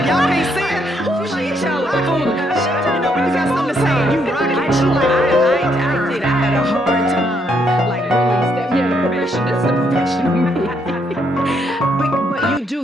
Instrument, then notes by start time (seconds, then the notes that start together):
upright piano
0.07 F#1 F#2 A#4 C#5 F#5
0.37 D#2 D#3
0.70 F2 F3
1.00 G#2 G#3
1.30 F#2
1.51 C#5
1.61 F#3 A#3 C#4 B4
1.82 A#4
1.93 C#2 F#4 A#4 C#5
2.12 D#5
2.24 F#3 A#3 C#4 F#4 A#4 C#5
2.51 F#5
2.55 G#2 G#4 B4 F5
2.74 D#5
2.85 F3 B3 G#4 B4 F5
3.04 A#4 C#5 F#5
3.15 F#2
3.45 C#3 A#3 C#4
3.76 C#1 C#2
3.97 B4
4.07 G#1 A#4
4.27 G#4
4.38 F3 G#3 C#4 F4 G#4
4.57 A#4
4.68 C#1 C#2 C#4 F4 G#4
4.96 C#5
5.00 D#2 D#4 F#4 C5
5.20 A#4
5.31 F#3 C4 D#4 F#4 C5
5.51 F4 G#4 C#5
5.63 C#2
5.93 F3 G#3 C#4
6.24 C#2
6.42 F5
6.54 G#3 B3 C#4 D#5
6.75 C#5
6.86 F#2 A#4 C#5 F5
7.05 F#5
7.17 F#3 A#3 C#4 F5
7.48 B2 G#5
7.67 F#5
7.78 F#3 B3 D#4 F5
7.98 D#5
8.10 B2 B4 D5 F#5
8.30 G#5
8.41 F#3 B3 D4 B4 D5 F#5
8.71 F#2
8.91 D#5
9.03 F#3 A#3 C#4 F#4 A#4 C#5
9.22 A#4
9.33 B2 F#3 A#3 D#4 F#4 B4
9.53 C#5
9.63 C#3 F3 B3 C#4 G#4 B4 D#5
9.94 F#2 A#4 C#5 F#5
10.25 F2 F3
10.56 D#2 D#3
10.85 F2 F3
11.17 F#1 F#2
11.36 C#5 C#6
11.48 F#3 A#3 C#4 B4 B5
11.68 A#4 A#5
11.80 C#2 C#3 C#5 C#6
11.99 D#5 D#6
12.11 F#3 A#3 C#4 C#5 C#6
12.38 F#6
12.43 G#1 G#2 F5 F6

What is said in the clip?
Y'all can't see it. Who she telling? Fooling. You know when you got something to say and you rocking, I she like, I, I, I did. I had a hard time, like really step. Yeah, the professional. This is the professional me. but but you do.